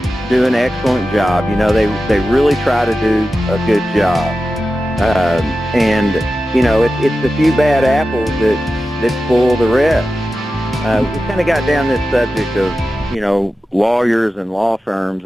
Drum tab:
HH |xxxxxxxx|xxxxxxxx|xxxxxxxx|xxxxxxxx|
TB |--x---x-|--x---x-|--x---x-|--x---x-|
SD |--o---o-|--o---o-|--o---o-|--o---o-|
BD |o---oo--|o---oo-o|o---oo--|o----o-o|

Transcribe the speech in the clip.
do an excellent job. You know, they they really try to do a good job. Um, and you know, it's it's the few bad apples that that spoil the rest. Uh, we kind of got down this subject of you know lawyers and law firms.